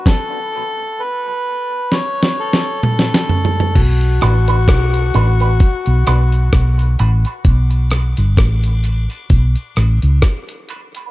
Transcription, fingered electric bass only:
X:1
M:4/4
L:1/16
Q:"Swing 16ths" 1/4=65
K:Bm
V:1 name="Fingered electric bass" clef=bass
z16 | B,,,2 A,,,2 B,,,2 A,,,2 z B,,, B,,,2 B,,,2 A,,, z | B,,,3 G,,, A,,,3 z B,,, z A,,, C,, z4 |]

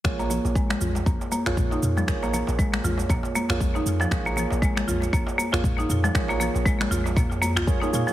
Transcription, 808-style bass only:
X:1
M:4/4
L:1/16
Q:"Swing 16ths" 1/4=118
K:Bbm
V:1 name="808-style bass" clef=bass
B,,,3 B,,,3 B,,, z B,,, z2 B,,,3 F,, z | B,,,3 B,,,3 B,,, z B,,, z2 B,,,3 F,, z | B,,,3 B,,,3 B,,, z B,,, z2 B,,,3 F,, z | B,,,3 B,,,3 B,,,2 F,,3 B,,, z2 B,, z |]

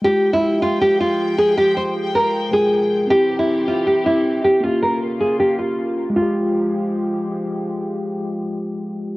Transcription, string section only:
X:1
M:4/4
L:1/8
Q:1/4=157
K:Fm
V:1 name="String section"
[F,A,g]8- | [F,A,g]8 | [=E,CG]8 | [D,B,F]8 |
[F,A,G]8- | [F,A,G]8 |]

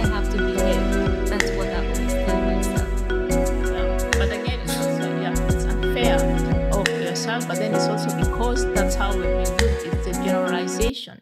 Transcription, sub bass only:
X:1
M:4/4
L:1/16
Q:"Swing 16ths" 1/4=88
K:none
V:1 name="Sub bass" clef=bass
^F,,,3 F,,,3 F,,, z E,,, z F,,,4 F,,, z | ^F,,,3 F,,,3 F,,, z ^C,, z6 F,,,- | ^F,,,3 F,,,3 F,,, z8 z | ^F,,,3 F,,,3 F,,, z ^C,, z6 F,,, |]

